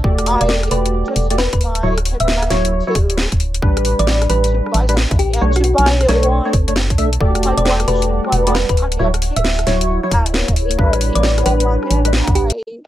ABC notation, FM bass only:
X:1
M:4/4
L:1/16
Q:"Swing 16ths" 1/4=134
K:Edor
V:1 name="FM bass" clef=bass
E,,,3 E,,,3 E,,,3 z E,,,3 D,,,3 | D,,,3 D,,,3 D,,,3 z D,,,3 D,,,3 | A,,,3 A,,,3 A,,,3 z A,,,3 A,,,3 | B,,,3 B,,,3 B,,,3 z F,,,3 B,,,3 |
E,,,3 E,,,3 E,,,3 z E,,,3 D,,,3 | D,,,3 D,,,3 D,,,3 z D,,,3 D,,,3 | A,,,3 A,,,3 A,,,3 z A,,,3 A,,,3 |]